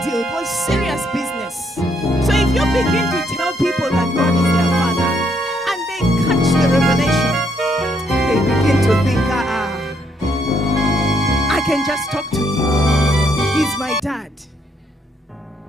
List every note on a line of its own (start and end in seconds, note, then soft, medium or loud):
0.00 1.48 C5 medium
0.00 1.47 F5 medium
0.00 0.69 G#5 medium
0.67 0.91 C2 medium
0.67 0.91 C3 medium
0.67 0.91 F3 medium
0.67 0.91 G#3 medium
0.67 0.91 C4 medium
0.67 0.91 F4 medium
0.67 0.91 G4 medium
0.67 1.19 G5 medium
1.22 1.76 G#5 medium
1.77 2.00 F2 soft
1.77 2.00 F2 medium
1.77 2.00 D#3 soft
1.77 2.00 F3 medium
1.77 2.00 G#3 soft
1.77 2.00 C4 soft
1.77 2.00 D#4 soft
1.77 2.00 F4 medium
1.77 2.27 G#5 medium
2.01 2.80 C2 medium
2.01 2.81 C2 loud
2.01 2.80 C3 medium
2.01 2.79 D#3 medium
2.01 2.80 G#3 medium
2.01 2.81 C4 medium
2.01 2.81 D#4 medium
2.01 2.81 F4 medium
2.31 2.44 F5 medium
2.31 2.44 G#5 medium
2.31 3.90 C6 loud
2.59 2.83 G5 medium
2.59 2.86 A#5 loud
2.83 3.06 F2 medium
2.83 3.07 F2 medium
2.83 3.06 D#3 soft
2.83 3.07 F3 medium
2.83 3.06 G#3 soft
2.83 3.07 G#3 medium
2.83 3.06 C4 soft
2.83 3.07 D#4 soft
2.83 3.07 F4 soft
2.83 3.07 F4 medium
2.83 3.10 F5 medium
2.83 3.10 G#5 medium
3.10 3.23 D#5 medium
3.10 3.22 G5 loud
3.38 3.50 C5 medium
3.38 3.50 F5 medium
3.64 3.89 C5 medium
3.64 3.89 D#5 medium
3.90 4.12 F2 medium
3.90 4.13 F2 medium
3.90 4.12 C#3 medium
3.90 4.12 F3 medium
3.90 4.12 G#3 soft
3.90 4.12 A#3 soft
3.90 4.12 C#4 soft
3.90 4.12 F4 medium
3.90 4.04 A#4 medium
3.90 4.03 C#5 medium
3.90 5.49 C#6 loud
4.14 4.92 F2 medium
4.14 4.93 F2 loud
4.14 4.91 C#3 medium
4.14 4.92 F3 loud
4.14 4.92 G#3 medium
4.14 4.92 A#3 medium
4.14 4.93 A#3 medium
4.14 4.92 C#4 medium
4.14 4.92 F4 medium
4.14 4.29 C5 medium
4.14 4.29 D#5 medium
4.18 4.93 F4 medium
4.44 4.68 C#5 medium
4.44 4.71 F5 medium
4.71 4.83 G#4 medium
4.71 4.83 C5 medium
4.95 5.18 F2 soft
4.95 5.19 F2 medium
4.95 5.18 C#3 soft
4.95 5.18 F3 medium
4.95 5.18 G#3 soft
4.95 5.18 A#3 soft
4.95 5.18 A#3 medium
4.95 5.18 C#4 soft
4.95 5.18 F4 medium
4.95 5.19 F4 medium
4.95 5.71 A#4 medium
4.95 5.71 C#5 medium
5.47 6.00 A#5 loud
6.01 6.23 A#1 medium
6.01 6.23 A#2 medium
6.01 6.23 D#3 medium
6.01 6.23 G#3 soft
6.01 6.23 A#3 medium
6.01 6.23 A#3 soft
6.01 6.23 D#4 soft
6.01 6.23 F4 medium
6.01 6.23 G#4 medium
6.01 8.05 C#6 loud
6.25 7.01 F1 loud
6.25 7.02 F1 medium
6.25 7.02 F2 loud
6.25 7.01 D#3 medium
6.25 7.01 G#3 medium
6.25 7.01 A#3 medium
6.25 7.02 A#3 medium
6.25 7.02 D#4 medium
6.25 7.02 G#4 loud
6.29 7.03 F4 medium
6.54 6.66 D#5 medium
6.54 6.66 G5 medium
6.81 6.93 F5 medium
6.81 6.92 G#5 loud
7.05 7.27 A#1 medium
7.05 7.27 A#2 medium
7.05 7.27 D#3 soft
7.05 7.27 G#3 soft
7.05 7.27 A#3 soft
7.05 7.27 A#3 medium
7.05 7.27 D#4 soft
7.05 7.27 F4 medium
7.05 7.27 G#4 medium
7.05 7.31 D#5 medium
7.05 7.30 G5 loud
7.32 7.44 C#5 medium
7.32 7.44 F5 loud
7.59 7.82 A#4 medium
7.59 7.82 D#5 loud
7.83 7.95 A#4 medium
7.83 7.95 C#5 medium
8.09 8.31 C2 medium
8.09 8.32 C2 medium
8.09 8.31 C3 medium
8.09 8.31 E3 medium
8.09 8.31 G3 soft
8.09 8.31 C4 soft
8.09 8.32 C4 soft
8.09 8.31 E4 soft
8.09 8.31 G4 medium
8.09 8.33 G4 medium
8.09 8.37 C5 loud
8.09 9.95 C6 medium
8.32 9.10 G1 medium
8.32 9.10 G1 loud
8.32 9.10 G2 medium
8.32 9.09 E3 medium
8.32 9.10 G3 medium
8.32 9.10 C4 medium
8.32 9.10 E4 medium
8.32 8.41 G4 medium
8.32 9.10 G4 medium
8.32 8.41 A#4 medium
8.37 9.11 G4 medium
8.41 8.48 C5 medium
8.49 8.61 G4 medium
8.49 8.61 A#4 medium
8.62 8.87 G4 medium
8.62 8.87 C5 medium
8.88 9.00 C5 medium
8.88 9.00 E5 medium
9.14 9.37 C2 medium
9.14 9.37 C2 soft
9.14 9.37 C3 soft
9.14 9.37 E3 soft
9.14 9.37 G3 soft
9.14 9.36 C4 medium
9.14 9.37 C4 soft
9.14 9.36 E4 soft
9.14 9.37 G4 medium
9.14 9.37 G4 soft
9.14 9.91 G4 medium
9.14 9.92 C5 medium
10.20 10.44 C#2 medium
10.20 10.44 C#3 medium
10.20 10.44 G#3 soft
10.20 10.44 C4 medium
10.20 10.44 C4 soft
10.20 10.44 C#4 soft
10.20 10.44 F4 medium
10.20 12.27 C#6 loud
10.46 11.24 G#1 medium
10.46 11.24 G#1 loud
10.46 11.24 G#2 loud
10.46 11.23 C#3 medium
10.46 11.24 G#3 medium
10.46 11.24 C4 medium
10.46 11.24 F4 medium
10.46 11.25 F4 medium
10.76 12.03 G#5 medium
10.76 12.03 C6 medium
11.27 11.50 C#2 medium
11.27 11.50 C#3 medium
11.27 11.50 G#3 soft
11.27 11.50 C4 soft
11.27 11.50 C#4 medium
11.27 11.50 F4 soft
11.27 11.50 F4 medium
12.07 12.20 D#5 medium
12.07 12.19 G5 medium
12.32 12.54 G1 medium
12.32 12.54 G2 medium
12.32 12.54 D3 soft
12.32 12.54 G3 soft
12.32 12.54 B3 medium
12.32 12.54 B3 soft
12.32 12.54 D4 soft
12.32 12.54 G4 medium
12.32 13.85 D6 loud
12.56 13.33 D2 loud
12.56 13.33 D2 medium
12.56 13.33 D3 loud
12.56 13.33 G3 medium
12.56 13.33 B3 medium
12.56 13.33 D4 medium
12.56 13.33 G4 medium
12.61 13.34 G4 medium
12.86 13.10 G5 medium
12.86 13.12 C#6 medium
13.11 13.24 B5 medium
13.11 13.23 D6 medium
13.36 13.59 G1 medium
13.36 13.59 G2 medium
13.36 13.58 D3 soft
13.36 13.59 G3 soft
13.36 13.59 B3 soft
13.36 13.59 B3 medium
13.36 13.59 D4 medium
13.36 13.59 G4 medium
13.36 13.62 G5 medium
13.36 13.64 C#6 loud
13.63 13.75 G5 medium
13.63 13.75 B5 medium
13.88 14.00 D5 medium
13.88 14.00 A5 medium
13.88 14.00 C#6 loud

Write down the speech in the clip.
deal, it was serious business. So, if you begin to tell people that God is their father and they catch the revelation, they begin to think, ah, ah, I can just talk to him. He's my dad.